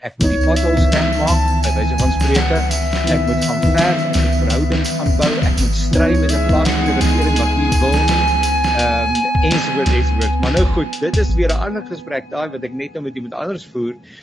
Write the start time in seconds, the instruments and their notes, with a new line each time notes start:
0.20 808-style bass C#2, reed electric piano E3 B3, synth drone B3, flute C#5, kick, closed hi-hat, tambourine
0.24 reed electric piano D#4
0.41 tambourine
0.56 flute E5, closed hi-hat, tambourine
0.73 reed electric piano E3, kick, tambourine
0.78 reed electric piano B3
0.82 reed electric piano D#3
0.92 snare, closed hi-hat, tambourine
1.13 tambourine
1.27 808-style bass C#2, flute A5, closed hi-hat, tambourine
1.48 tambourine, triangle
1.63 flute G#5, closed hi-hat, tambourine
1.98 808-style bass C#2, kick, closed hi-hat, tambourine
2.20 snare, tambourine, triangle
2.34 flute F#5, snare, closed hi-hat, tambourine
2.55 tambourine
2.70 flute E5, closed hi-hat, tambourine
2.91 snare, tambourine
3.04 reed electric piano E3 B3, closed hi-hat, tambourine
3.09 reed electric piano D#3
3.27 tambourine
3.41 closed hi-hat, tambourine
3.59 reed electric piano E3, tambourine, triangle
3.63 reed electric piano B3, kick
3.67 reed electric piano D#3
3.77 snare, closed hi-hat, tambourine
3.99 tambourine
4.13 808-style bass C#2, snare, closed hi-hat, tambourine
4.33 tambourine
4.50 closed hi-hat, tambourine
4.72 snare
4.84 closed hi-hat, tambourine
5.06 kick, tambourine
5.21 snare, closed hi-hat, tambourine
5.42 kick, tambourine
5.57 808-style bass G#1, closed hi-hat, tambourine
5.78 tambourine
5.91 808-style bass C#2, reed electric piano E3 B3 D#4, string section G#3 G#4, flute C#5, kick, closed hi-hat, tambourine
6.14 tambourine
6.29 flute E5, closed hi-hat, tambourine
6.46 reed electric piano E3, kick, tambourine
6.50 reed electric piano B3
6.55 reed electric piano D#4
6.65 flute F#5, snare, closed hi-hat, tambourine
6.86 tambourine
7.01 808-style bass C#2, flute G#5, snare, closed hi-hat, tambourine
7.22 tambourine, triangle
7.36 closed hi-hat, tambourine
7.72 808-style bass C#2, kick, closed hi-hat, tambourine
7.92 snare, tambourine, triangle
8.08 snare, closed hi-hat, tambourine
8.28 tambourine
8.43 closed hi-hat, tambourine
8.64 snare, tambourine
8.79 closed hi-hat
9.15 closed hi-hat
9.35 kick
9.51 snare, closed hi-hat
9.86 808-style bass C#2, snare, closed hi-hat
10.21 closed hi-hat
10.43 snare
10.57 808-style bass G#1, kick, closed hi-hat
10.93 closed hi-hat
11.13 kick, closed hi-hat
11.29 808-style bass G#1
11.49 closed hi-hat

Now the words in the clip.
Ek moet die potholes regmaak by wyse van spreuke. Ek moet gaan verf, ek moet verhoudings gaan bou, ek moet stry met 'n plaaslike regering wat nie wil nie. Ehm um, ensovoorts ensovoorts. Maar nou goed, dit is weer 'n ander gesprek daai wat ek net nou met iemand anders voer.